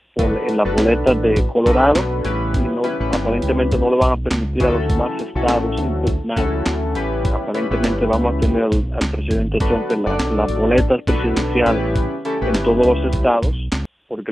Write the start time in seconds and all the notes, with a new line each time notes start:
0.19 G1 D4 F#4 A4 B4, kick, closed hi-hat
0.49 closed hi-hat
0.65 F#1 D4 F#4 A4 B4
0.78 B1, snare, clap, closed hi-hat
1.07 A1, closed hi-hat
1.36 kick, closed hi-hat
1.66 B1 D4 F#4 A4 A#4, kick, closed hi-hat
1.73 B4
1.95 B1, snare, clap, closed hi-hat
2.24 A1 C#4 E4 G4 B4, closed hi-hat
2.54 kick, closed hi-hat
2.83 C#4 E4 G4 B4, closed hi-hat
3.00 A1 C#4 E4 G4 B4
3.13 G1, snare, clap, closed hi-hat
3.42 C#2, closed hi-hat
3.71 kick, closed hi-hat
4.01 B1, kick, closed hi-hat
4.31 C#2, snare, clap, closed hi-hat
4.60 D2 C#4 E4 F#4 G#4, kick, closed hi-hat
4.67 A4
4.90 kick, closed hi-hat
5.19 closed hi-hat
5.35 B1 C#4 E4 F#4 A4
5.48 A1, snare, clap, closed hi-hat
5.77 D2, closed hi-hat
6.07 kick, closed hi-hat
6.36 C#2 C#4 E4 F#4 A4, kick, closed hi-hat
6.66 D2, snare, clap, closed hi-hat
6.95 A1 C#4 E4 G4 B4, closed hi-hat
7.25 kick, closed hi-hat
7.54 C#4 E4 G4 B4, closed hi-hat
7.71 A1 C#4 E4 G4 B4
7.84 G1, snare, clap, closed hi-hat
8.13 C#2, closed hi-hat
8.42 kick, closed hi-hat
8.72 B1, kick, closed hi-hat
9.01 C#2, snare, clap, closed hi-hat
9.31 G#1, kick, closed hi-hat
9.60 G1 D4 F#4 A4 B4, kick, closed hi-hat
9.90 closed hi-hat
10.06 F#1 D4 F#4 A4 D5
10.19 B1, snare, clap, closed hi-hat
10.48 A1, closed hi-hat
10.78 kick, closed hi-hat
11.07 B1 D4 F#4 A4 B4, kick, closed hi-hat
11.37 B1, snare, clap, closed hi-hat
11.66 A1 C#4 E4 G4 B4, closed hi-hat
11.96 kick, closed hi-hat
12.25 C#4 E4 G4 A4, closed hi-hat
12.41 A1 C#4 E4 G4 B4
12.54 G1, snare, clap, closed hi-hat
12.83 C#2, closed hi-hat
13.13 kick, closed hi-hat
13.43 B1, kick, closed hi-hat
13.72 C#2, snare, clap, closed hi-hat